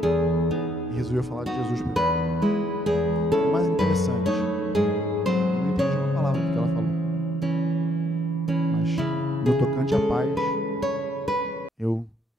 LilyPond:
\new Staff \with { instrumentName = "Nylon-string guitar" } { \time 3/4 \key e \major \tempo 4 = 64 << { gis'4. fis'8 b'4 | \key cis \minor gis'8 a'8 b'8 cis''8 gis'8 bis'8 | cis''2 r4 | e'8 gis'8 a'8 b'8 cis''8 b'8 | } \\ { e,8 <b dis'>4 <b dis'>8 e,8 <gis e'>8 | e,8 <cis' e'>8 fis,8 <a dis'>8 gis,8 <fis bis>8 | cis8 <e cis'>4 <e cis'>4 <e cis'>8 | cis4 <gis cis'>2 | } >> }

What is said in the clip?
e resolveu falar de Jesus para mim. E o mais interessante, eu não entendi uma palavra do que ela falou. Mas no tocante à paz, eu